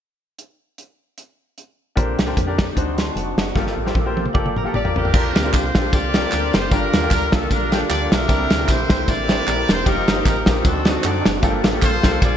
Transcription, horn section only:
4.74 D5
4.97 D4 G4 A#4
5.54 F4 G4 C5
5.93 F4 G4 D5
6.54 C5
6.71 D4 F4 A#4
7.11 A#4
7.32 A4
7.51 D4 F4 A#4
7.72 G4
7.90 D5
8.12 D4 E4 A#4
8.70 E4 G4 C5
9.09 G4 A#4 D5
9.72 C5
9.86 D#4 G4 A#4
10.28 A#4
10.49 G4
10.65 C4 F#4 A4
10.89 F#4
11.06 D5
11.84 F4 A4 C5
12.23 F4 G#4 D5

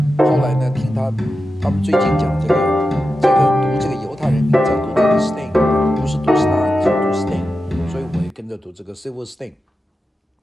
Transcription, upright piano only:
0.19 D#4 F#4 A4 C5
1.93 D4 G4 C5 F5
2.49 D4 G4 C5 F5
3.23 D4 G4 C5 G5
4.53 D4 G4 C5 E5
4.96 A3 D4 G4 D#5
5.55 A3 D4 G4 C5
6.27 D#4 F#4 A4 D#5
6.85 D4 G4 C5 E5

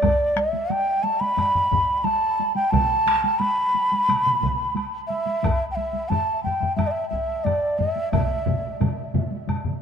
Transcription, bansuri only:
Already playing: D5
0.38 E5
0.72 G5
1.03 A5
1.20 B5
2.04 A5
2.56 G5
2.71 A5
3.39 B5
5.07 E5
5.71 G5
5.75 E5
6.09 A5
6.44 G5
6.76 E5
6.87 D5
6.91 E5
7.09 E5
7.44 D5
7.78 E5
8.12 E5

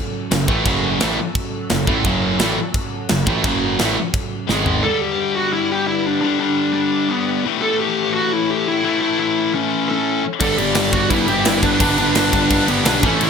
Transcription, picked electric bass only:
0.32 F#1
0.49 A1
0.66 F#1
1.03 A1
1.71 F#1
1.88 A1
2.05 F#1
2.41 A1
3.10 F#1
3.27 A1
3.44 F#1
3.81 A1
4.49 G#1
10.41 G1
10.59 G1
10.76 G1
10.93 G1
11.11 G1
11.29 G1
11.46 G1
11.81 G1
11.99 G1
12.16 G1
12.33 G1
12.51 G1
12.68 G1
12.85 B1
13.03 A1
13.22 A1

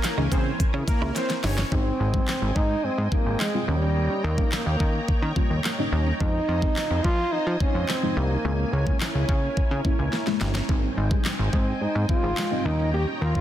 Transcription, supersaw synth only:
Already playing: A#3 A#4
0.32 C4 C5
0.88 A#3 A#4
1.16 C4 C5
1.44 C#4 C#5

